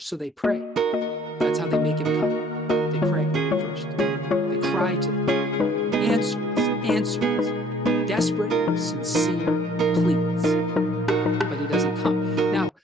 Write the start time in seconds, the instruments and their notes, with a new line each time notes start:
0.44 ambient pad D#3 A#3 F#4 A#4, synth pluck A#3 F#4 D#5
0.76 nylon-string guitar D#4 F#4 A#4
0.93 synth pluck A#3 F#4 D#5
1.40 synth pluck A#3 F#4 D#5, nylon-string guitar D#4 F#4 A#4
1.73 synth pluck A#3 F#4 D#5
2.05 nylon-string guitar D#4 F#4 A#4
2.22 synth pluck A#3 F#4 D#5
2.69 synth pluck A#3 F#4 D#5, nylon-string guitar D#4 F#4 A#4
3.02 ambient pad C#3 G#3 F4 G#4, synth pluck G#3 F4 C#5
3.34 nylon-string guitar C#4 F4 G#4
3.51 synth pluck G#3 F4 C#5
3.98 synth pluck G#3 F4 C#5, nylon-string guitar C#4 F4 G#4
4.31 synth pluck G#3 F4 C#5
4.63 nylon-string guitar C#4 F4 G#4
4.80 synth pluck G#3 F4 C#5
5.28 synth pluck G#3 F4 C#5, nylon-string guitar C#4 F4 G#4
5.60 ambient pad B2 D#4, synth pluck G#3 D#4 B4
5.92 nylon-string guitar B3 D#4 G#4
6.09 synth pluck G#3 D#4 B4
6.56 synth pluck G#3 D#4 B4, nylon-string guitar B3 D#4 G#4
6.89 synth pluck G#3 D#4 B4
7.21 nylon-string guitar B3 D#4 G#4
7.38 synth pluck G#3 D#4 B4
7.85 synth pluck G#3 D#4 B4, nylon-string guitar B3 D#4 G#4
8.18 ambient pad A#2 F3 A#4, synth pluck F3 D#4 A#4
8.50 nylon-string guitar D#4 F4 A#4
8.67 synth pluck F3 D#4 A#4
9.14 synth pluck F3 D#4 A#4, nylon-string guitar D#4 F4 A#4
9.47 synth pluck F3 D#4 A#4
9.79 nylon-string guitar D#4 F4 A#4
9.96 synth pluck F3 D#4 A#4
10.44 synth pluck F3 D#4 A#4, nylon-string guitar D#4 F4 A#4
10.76 synth pluck F#3 D#4 A#4, ambient pad F#3 A#4
11.08 nylon-string guitar D#4 F#4 A#4, cross-stick
11.25 synth pluck F#3 D#4 A#4
11.41 cross-stick
11.73 synth pluck F#3 D#4 A#4, nylon-string guitar D#4 F#4 A#4
12.05 synth pluck F#3 D#4 A#4
12.37 nylon-string guitar D#4 F#4 A#4
12.54 synth pluck F#3 D#4 A#4